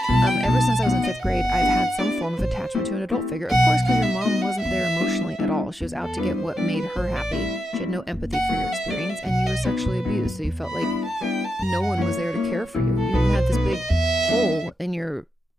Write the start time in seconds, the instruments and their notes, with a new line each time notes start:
0.01 violin B5
0.06 upright bass B1, hollow-body jazz guitar G3 B3 E4 G4, violin A5
0.27 violin G5
0.43 upright bass B1, violin A5
0.47 hollow-body jazz guitar A3 B3 D#4 F#4
0.82 hollow-body jazz guitar A3 D#4, violin F#5
0.86 hollow-body jazz guitar B3 F#4
1.03 violin D#5
1.22 upright bass G1, violin F#5
1.61 hollow-body jazz guitar B3 D4 E4 G4
1.99 hollow-body jazz guitar B3 D4 E4 G4, violin D5
2.22 violin B4
2.37 upright bass A1, violin C5
2.75 hollow-body jazz guitar A3 C4 E4 G4
3.11 hollow-body jazz guitar A3 C4 E4 G4
3.50 upright bass B1, violin F#5
3.86 hollow-body jazz guitar A3 B3 D#4 F#4, violin F#5
4.02 violin E5
4.21 hollow-body jazz guitar A3 B3, violin D#5
4.25 hollow-body jazz guitar D#4 F#4
4.42 violin F#5
4.60 violin E5
4.65 upright bass E2
5.00 hollow-body jazz guitar G3 B3 D4 E4
5.39 hollow-body jazz guitar G3 B3 D4 E4
5.80 upright bass E2
6.02 violin A4
6.18 hollow-body jazz guitar G3 B3 D4 E4, violin B4
6.37 violin C5
6.56 hollow-body jazz guitar G3 B3 D4 E4, violin D5
6.77 violin B4
6.96 upright bass A1, violin C5
7.16 violin D5
7.32 hollow-body jazz guitar G3 A3 C4 E4, violin E5
7.73 hollow-body jazz guitar G3 A3 C4 E4
8.13 upright bass F#1
8.33 violin F#5
8.49 hollow-body jazz guitar F#3 A3 C4 F#4
8.72 violin E5
8.88 hollow-body jazz guitar F#3 A3 C4 F#4, violin D5
9.09 violin E5
9.26 upright bass B1, violin F#5
9.46 violin D#5
9.65 hollow-body jazz guitar F#3 B3 D#4 F#4, violin B4
9.86 upright bass B2
10.05 upright bass A2, hollow-body jazz guitar F#3 B3 D#4 F#4
10.25 upright bass F#2
10.44 upright bass E2
10.64 violin B5
10.82 hollow-body jazz guitar G3 B3 D4 E4
11.06 violin A5
11.21 hollow-body jazz guitar G3 B3 D4 E4, violin G5
11.44 violin A5
11.59 upright bass F#2, violin A#5
11.83 violin F#5
11.97 hollow-body jazz guitar F#3 A#3 C#4 E4
12.02 violin C#5
12.35 hollow-body jazz guitar F#3 A#3 C#4 E4
12.75 upright bass B1, hollow-body jazz guitar E3 G3 B3 E4
12.98 violin A4
13.13 upright bass B1, hollow-body jazz guitar F#3 A3 B3 D#4, violin B4
13.35 violin C5
13.52 hollow-body jazz guitar F#3 A3 B3 D#4, violin B4
13.73 violin D#5
13.89 upright bass E2, violin E5
14.28 hollow-body jazz guitar E3 G3 B3 D4
14.68 hollow-body jazz guitar E3